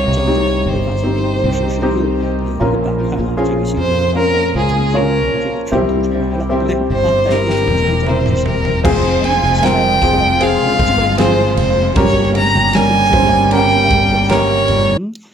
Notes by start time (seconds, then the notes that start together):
Already playing: C3 G3 D#4 G4 C#5
0.06 C2 C4 D#4 G4
0.26 C3 D#3 G3 C4 D#4 G4
0.45 C4 D#4 G4
0.65 G1 D#3 C4 D#4 G4 C5
1.04 C4 D#4 G4
1.24 C4 D#4 G4
1.44 C2 D#3 C4 D#4 G4
1.62 C4 D#4 G4
1.81 C3 D#3 C4 D#4 G4
2.20 D#3 C4 D#4 G4
2.60 A#1 A#2 F3 A#3 C#4 F4 A#4
2.99 F3 A#3 C#4 F4
3.18 A#1 A#3 C#4 F4
3.37 A#2 F3 A#3 C#4 F4 G#4
3.56 A#3 C#4 F4
3.76 F2 F3 A#3 C#4 F4 C5
4.15 C#4 F4 A#4
4.35 A#3 C#4 F4
4.54 C#2 F3 A#3 C#4 F4 G#4
4.74 A#3 C#4 F4
4.93 A#2 F3 A#3 C#4 F4 A#4 C#5
5.33 F3 A#3 C#4 F4
5.72 C2 C3 G3 C4 E4 G4
6.11 G3 C4 E4 G4
6.31 C4 E4 G4
6.49 C3 G3 C4 E4 G4
6.70 C4 E4 G4
6.89 G1 G3 C4 E4 G4 C5
7.28 C4 E4 G4 A#4, snare
7.48 C4 E4 G4, snare
7.68 E1 G3 C4 E4 G4, high tom
7.87 C4 E4 G4, high tom
8.06 C3 G3 C4 E4 G4 A#4 C5, mid tom
8.26 mid tom
8.46 G3 C4 E4 G4 A#4, floor tom
8.65 floor tom
8.84 F1 F2 C3 F3 G#3 C4 F4 G#4 C5, kick, crash
9.05 F3 G#3 C4 G#4
9.24 F3 G#3 C4 G#4 G#5, ride
9.43 F1 F3 G#3 C4 G#4
9.62 F2 C3 F3 G#3 C4 F4 G#4 A#4 G5, snare, ride
10.02 F1 F3 G#3 C4 F4 G#4, kick, ride
10.41 C4 F4 G#4 F5, ride
10.60 F3 G#3 C4 G#4
10.79 G1 F3 G#3 C4 G#4, kick, ride
10.99 F3 G#3 C4 G#4
11.18 F2 C3 F3 G#3 C4 F4 G#4 C5, snare, ride
11.57 F1 F3 G#3 C4 G#4 C5, ride
11.95 G1 G2 C#3 G3 A#3 C#4 G4 A#4 C#5, kick, ride
12.15 A#3 C#4 G4
12.35 G3 A#3 C#4 G4 A#5, ride
12.55 G1 A#3 C#4 G4
12.73 G3 A#3 C#4 A#4 G#5, snare, ride
13.13 G1 G3 A#3 C#4 C5, kick, ride
13.51 C#4 G4 A#4 G5, ride
13.71 A#3 C#4 G4
13.90 G1 G3 A#3 C#4 G4, kick, ride
14.10 A#3 C#4 G4
14.29 G3 A#3 C#4 G4 A#4 C#5, snare, ride
14.68 G1 G3 A#3 C#4 G4, ride